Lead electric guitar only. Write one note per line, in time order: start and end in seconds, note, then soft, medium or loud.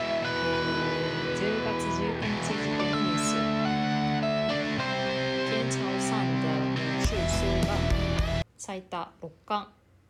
0.00 0.28 E5 loud
0.25 0.53 B4 loud
0.54 2.19 B4 medium
2.80 2.93 D5 medium
2.93 3.64 E5 loud
3.65 4.18 F#5 loud
4.23 4.51 E5 loud
4.50 4.58 D5 medium
4.80 5.60 C5 medium
7.07 7.87 E5 loud
7.91 8.17 D5 medium
8.18 8.42 E5 loud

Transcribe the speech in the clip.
えー、10月19日付のニュース。天朝上的魔術師が 最多6冠。